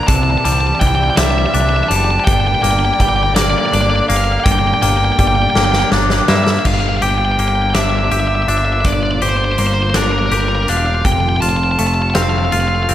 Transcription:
Already playing: D4 D5
0.03 A5 A#5
0.08 C2 C3 E3 C4 G4, kick, closed hi-hat
0.15 A5
0.23 A5
0.30 A5
0.38 A5
0.44 C2 G3 A5, closed hi-hat
0.52 A5
0.61 A5
0.67 A5
0.75 A5
0.80 C2 E3 G5, kick, closed hi-hat
0.87 G5
0.95 G5
1.04 G5
1.10 G5
1.16 C2 G3 E5, snare, closed hi-hat
1.23 E5
1.31 E5
1.39 E5
1.46 E5
1.54 C2 D4 E5, closed hi-hat
1.61 E5
1.69 E5
1.77 E5
1.83 E5
1.88 F#1 G3 A5, closed hi-hat
1.96 A5
2.04 A5
2.11 A5
2.20 A5
2.25 G1 G2 D3 A#3 G5, kick, closed hi-hat
2.33 G5
2.40 G5
2.47 G5
2.55 G5
2.62 G1 A#3 G5, closed hi-hat
2.71 G5
2.79 G5
2.85 G5
2.94 G5
2.99 G1 G3 G5, kick, closed hi-hat
3.09 G5
3.16 G5
3.23 G5
3.35 A#3 D5, snare, closed hi-hat
3.42 D5
3.50 D5
3.58 D5
3.66 D5
3.72 G1 D4 D5, closed hi-hat
3.81 D5
3.90 D5
3.96 D5
4.08 G1 A#3 F5, closed hi-hat
4.16 F5
4.24 F5
4.32 F5
4.40 F5
4.44 G1 G2 G5, kick, closed hi-hat
4.52 G5
4.59 G5
4.68 G5
4.74 G5
4.82 G1 A#3 G5, closed hi-hat
4.89 G5
4.97 G5
5.05 G5
5.12 G5
5.19 G1 G3 G5, kick, closed hi-hat
5.28 G5
5.35 G5
5.42 G5
5.50 G5
5.55 G1 A#3 G5, snare
5.65 G5
5.72 G5, snare
5.80 G5
5.92 G1 D4, snare
6.10 snare
6.28 G2 A#3 E5, snare
6.36 E5
6.44 E5, snare
6.51 E5
6.59 E5
6.65 G1 G2 D3 G3 A#3 F4 F5, kick, crash
6.74 F5
6.80 F5
6.89 F5
6.97 F5
7.02 G1 G4 G5, closed hi-hat
7.09 G5
7.18 G5
7.25 G5
7.32 G5
7.38 G1 A#3 G5, closed hi-hat
7.48 G5
7.56 G5
7.62 G5
7.70 G5
7.75 G1 D4 E5, snare, closed hi-hat
7.83 E5
7.90 E5
7.99 E5
8.05 E5
8.11 G1 G4 E5, closed hi-hat
8.20 E5
8.28 E5
8.35 E5
8.43 E5
8.48 G1 D4 E5, closed hi-hat
8.58 E5
8.65 E5
8.73 E5
8.81 E5, closed hi-hat
8.85 G1 G2 D5, kick
8.93 D5
9.03 D5
9.11 D5
9.21 G1 G4 C5, closed hi-hat
9.29 C5
9.37 C5
9.45 C5
9.52 C5
9.58 G1 A#3 C5, closed hi-hat
9.67 C5
9.74 C5
9.83 C5
9.90 C5
9.94 G1 D4 A#4, snare, closed hi-hat
10.03 A#4
10.12 A#4
10.19 A#4
10.26 A#4
10.31 G1 G4 A#4, closed hi-hat
10.41 A#4
10.49 A#4
10.55 A#4
10.63 A#4
10.68 E1 D4 F5, closed hi-hat
10.77 F5
10.86 F5
10.95 F5
11.04 F1 F2 C3 F3 A3 G5, kick, closed hi-hat
11.12 G5
11.21 G5
11.29 G5
11.36 G5
11.41 F1 F4 A5, closed hi-hat
11.49 A5
11.57 A5
11.64 A5
11.71 A5
11.78 F1 A3 A5, closed hi-hat
11.87 A5
11.94 A5
12.02 A5
12.10 A5
12.15 F1 C4 F5, snare, closed hi-hat
12.23 F5
12.30 F5
12.38 F5
12.45 F5
12.52 F1 F4 F5, closed hi-hat
12.60 F5
12.68 F5
12.75 F5
12.83 F5
12.89 F1 C4 F5, closed hi-hat

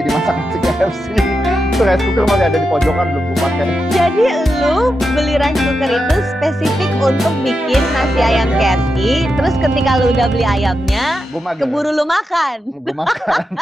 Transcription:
Already playing: F2 F4 A4 C5 F5
0.09 E2 A2 A4, snare, closed hi-hat
0.24 F4
0.37 G4
0.50 A4
0.62 D2 B2 F4 A4 C5, snare, closed hi-hat
0.90 E4
1.17 C2 C3 E4 G4 C5 F5, kick, closed hi-hat
1.39 E5
1.44 G4
1.72 A2, snare, closed hi-hat
1.99 A4
2.27 G2 G4, snare, closed hi-hat
2.54 F4
2.80 F2 F4 A4 C5 E5, kick, closed hi-hat
3.03 F5
3.35 F3 A3 C4 E4 F4, snare, closed hi-hat
3.52 D4
3.63 C4 E4 F4
3.79 F4
3.89 F3 A3 C4 F4 G4, snare, closed hi-hat
4.18 A4
4.46 C2 C3 F4, kick, closed hi-hat
5.00 E2 C4, snare, closed hi-hat
5.43 D4
5.55 F2 C4, snare, closed hi-hat
5.86 B3
6.09 G2 D4 G4 B4 C5 D5, kick, closed hi-hat
6.29 B4
6.63 D3 G3 B3 G4 A4, snare, closed hi-hat
6.74 A3
6.79 D5
6.91 B3 G4
7.07 E4
7.18 D3 G3 B3 G4 A4, snare, closed hi-hat
7.46 B3 E4 G4
7.73 C2 C3 E3 G3 C4 E4 G4 B4 C5 D5, kick, crash
7.94 C5
8.00 C4 E5, high tom
8.09 high tom
8.15 D4, high tom
8.27 E4, high tom
8.35 high tom
8.43 G4, high tom
8.53 high tom
8.61 high tom
8.70 mid tom
8.79 mid tom
8.87 mid tom
8.95 E4, mid tom
9.04 mid tom
9.12 mid tom
9.21 D4, mid tom
9.29 mid tom
9.38 C4, mid tom
9.47 mid tom
9.54 mid tom
9.63 mid tom
9.72 mid tom
9.81 mid tom
9.89 mid tom
9.98 mid tom
10.06 floor tom
10.15 floor tom
10.23 floor tom
10.32 floor tom
10.40 floor tom
10.49 floor tom
10.57 floor tom
10.65 floor tom
10.88 kick, crash

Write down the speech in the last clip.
jadi masak nasi KFC itu rice cooker masih ada di pojokan belum gue pakai Jadi lu beli rice cooker itu spesifik untuk bikin nasi, Nasi ayam ayam, KFC. KFC. Terus Ah. ketika lu udah beli ayamnya, gue mager keburu lu makan. gue makan